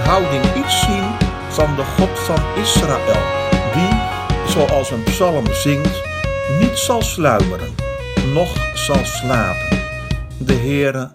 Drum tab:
CC |----------------|----------------|----------------|x---------------|
HH |x-o-x-o-x-o-x-o-|x-o-x-o-x-o-x-o-|x-o-x-o-x-o-----|--o-x-o-x-o-x-o-|
SD |----o-------o---|----o-------o---|----o-------o-oo|----o-------o---|
BD |o---o---o---o---|o---o---o---o---|o---o---o---o---|o---o---o---o---|

CC |----------------|----------------|----------------|
HH |x-o-x-o-x-o-x-o-|x-o-x-o-x-o-x-o-|x-o-x-o-x-o-x-o-|
SD |----o-------o---|----o-------o---|----o-------o---|
BD |o---o---o---o---|o---o---o---o---|o---o---o---o---|